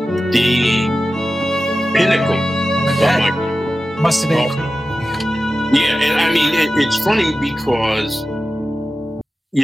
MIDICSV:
0, 0, Header, 1, 3, 480
1, 0, Start_track
1, 0, Tempo, 1067616
1, 41, Time_signature, 4, 2, 24, 8
1, 1001, Tempo, 1140684
1, 1481, Tempo, 1224490
1, 3773, End_track
2, 0, Start_track
2, 0, Title_t, "Viola"
2, 0, Program_c, 0, 41
2, 37, Note_on_c, 0, 66, 58
2, 280, Note_on_c, 0, 69, 61
2, 287, Note_off_c, 0, 66, 0
2, 515, Note_off_c, 0, 69, 0
2, 518, Note_on_c, 0, 73, 70
2, 879, Note_on_c, 0, 76, 65
2, 886, Note_off_c, 0, 73, 0
2, 999, Note_on_c, 0, 73, 71
2, 1006, Note_off_c, 0, 76, 0
2, 1358, Note_on_c, 0, 71, 61
2, 1365, Note_off_c, 0, 73, 0
2, 1481, Note_off_c, 0, 71, 0
2, 1484, Note_on_c, 0, 69, 54
2, 1719, Note_on_c, 0, 73, 63
2, 1725, Note_off_c, 0, 69, 0
2, 1952, Note_on_c, 0, 71, 51
2, 1958, Note_off_c, 0, 73, 0
2, 3407, Note_off_c, 0, 71, 0
2, 3773, End_track
3, 0, Start_track
3, 0, Title_t, "Grand piano"
3, 0, Program_c, 1, 0
3, 0, Control_c, 1, 64, 127
3, 0, Note_on_c, 1, 50, 31
3, 0, Note_on_c, 1, 57, 31
3, 0, Note_on_c, 1, 59, 35
3, 0, Note_on_c, 1, 62, 33
3, 37, Note_on_c, 1, 42, 42
3, 47, Control_c, 1, 64, 0
3, 48, Note_off_c, 1, 59, 0
3, 51, Note_off_c, 1, 57, 0
3, 52, Note_off_c, 1, 50, 0
3, 52, Note_off_c, 1, 62, 0
3, 113, Control_c, 1, 64, 127
3, 157, Note_on_c, 1, 49, 35
3, 274, Note_on_c, 1, 57, 37
3, 350, Note_off_c, 1, 49, 0
3, 393, Note_on_c, 1, 61, 31
3, 468, Note_off_c, 1, 57, 0
3, 514, Note_on_c, 1, 64, 39
3, 587, Note_off_c, 1, 61, 0
3, 635, Note_on_c, 1, 61, 34
3, 707, Note_off_c, 1, 64, 0
3, 756, Note_on_c, 1, 57, 36
3, 828, Note_off_c, 1, 61, 0
3, 876, Note_on_c, 1, 49, 33
3, 950, Note_off_c, 1, 57, 0
3, 980, Note_off_c, 1, 42, 0
3, 999, Note_on_c, 1, 42, 35
3, 1069, Note_off_c, 1, 49, 0
3, 1115, Note_on_c, 1, 57, 31
3, 1232, Note_on_c, 1, 49, 35
3, 1307, Note_off_c, 1, 57, 0
3, 1357, Note_on_c, 1, 61, 34
3, 1429, Note_off_c, 1, 49, 0
3, 1481, Note_on_c, 1, 64, 37
3, 1550, Note_off_c, 1, 61, 0
3, 1596, Note_on_c, 1, 61, 30
3, 1667, Note_off_c, 1, 64, 0
3, 1711, Note_on_c, 1, 57, 27
3, 1785, Note_off_c, 1, 61, 0
3, 1831, Note_on_c, 1, 49, 31
3, 1903, Note_off_c, 1, 57, 0
3, 1936, Note_off_c, 1, 42, 0
3, 1952, Note_off_c, 1, 49, 0
3, 1953, Note_on_c, 1, 38, 41
3, 1959, Control_c, 1, 64, 0
3, 2023, Control_c, 1, 64, 127
3, 2075, Note_on_c, 1, 45, 30
3, 2193, Note_on_c, 1, 57, 30
3, 2269, Note_off_c, 1, 45, 0
3, 2317, Note_on_c, 1, 62, 27
3, 2389, Note_off_c, 1, 57, 0
3, 2440, Note_on_c, 1, 57, 35
3, 2512, Note_off_c, 1, 62, 0
3, 2560, Note_on_c, 1, 62, 32
3, 2635, Note_off_c, 1, 57, 0
3, 2684, Note_on_c, 1, 57, 33
3, 2755, Note_off_c, 1, 62, 0
3, 2806, Note_on_c, 1, 45, 29
3, 2878, Note_off_c, 1, 57, 0
3, 2910, Note_off_c, 1, 38, 0
3, 2928, Note_on_c, 1, 38, 30
3, 2999, Note_off_c, 1, 45, 0
3, 3047, Note_on_c, 1, 57, 27
3, 3167, Note_on_c, 1, 45, 33
3, 3240, Note_off_c, 1, 57, 0
3, 3288, Note_on_c, 1, 62, 28
3, 3359, Note_off_c, 1, 45, 0
3, 3407, Note_on_c, 1, 57, 30
3, 3478, Note_off_c, 1, 62, 0
3, 3528, Note_on_c, 1, 62, 27
3, 3597, Note_off_c, 1, 57, 0
3, 3647, Note_on_c, 1, 57, 26
3, 3716, Note_off_c, 1, 62, 0
3, 3773, Note_off_c, 1, 38, 0
3, 3773, Note_off_c, 1, 57, 0
3, 3773, End_track
0, 0, End_of_file